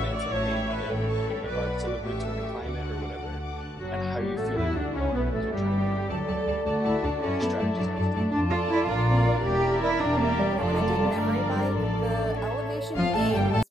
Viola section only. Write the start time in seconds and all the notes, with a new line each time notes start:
Already playing: E5
0.14 D5
0.32 C#5
0.70 B4
0.89 A4
1.46 B4
1.84 F#4
2.03 G4
2.23 A4
2.43 G4
2.63 F#4
3.80 F#3
4.18 G3
4.38 A3
4.57 E4
4.76 D4
4.95 C#4
5.14 B3
5.33 A3
5.53 G3
6.09 A4 D5
6.28 A4 D5
6.48 A4 D5
6.66 A4 D5
6.84 A4 D5
7.03 A4 D5
7.22 A4 D5
7.41 A4 D5
7.59 A4 D5
7.78 A4 D5
7.95 A4 D5
8.14 A4 D5
8.52 A4 D5
8.89 A#4 D5
9.07 A#4 D5
9.63 A#4 D5
10.20 A#4 D5
10.58 A4 D5
11.17 A#4 D5
11.76 A4 D5
12.36 A4 C#5
12.96 F3
13.15 A3
13.34 G3
13.54 A3